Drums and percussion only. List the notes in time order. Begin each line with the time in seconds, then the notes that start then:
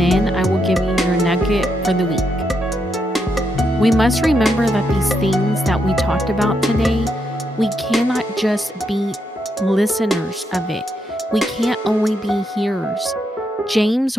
0.11 closed hi-hat
0.44 closed hi-hat
0.76 cross-stick, closed hi-hat
0.98 snare, closed hi-hat
1.20 closed hi-hat
1.63 cross-stick, closed hi-hat
1.85 closed hi-hat
2.18 closed hi-hat
2.50 cross-stick, closed hi-hat
2.72 closed hi-hat
2.94 closed hi-hat
3.15 snare, closed hi-hat
3.37 cross-stick, closed hi-hat
3.59 closed hi-hat
3.92 closed hi-hat
4.24 cross-stick, closed hi-hat
4.46 snare, closed hi-hat
4.67 closed hi-hat
5.11 cross-stick, closed hi-hat
5.33 closed hi-hat
5.66 closed hi-hat
5.98 cross-stick, closed hi-hat
6.20 closed hi-hat
6.41 closed hi-hat
6.63 snare, closed hi-hat
6.85 cross-stick, closed hi-hat
7.07 closed hi-hat
7.40 closed hi-hat
7.72 closed hi-hat
7.94 snare, closed hi-hat
8.15 closed hi-hat
8.59 closed hi-hat
8.81 closed hi-hat
9.14 closed hi-hat
9.46 closed hi-hat
9.57 closed hi-hat
9.89 closed hi-hat
10.11 snare, closed hi-hat
10.33 open hi-hat
10.54 closed hi-hat
10.88 closed hi-hat
11.20 closed hi-hat
11.41 snare, closed hi-hat
11.63 closed hi-hat
12.07 closed hi-hat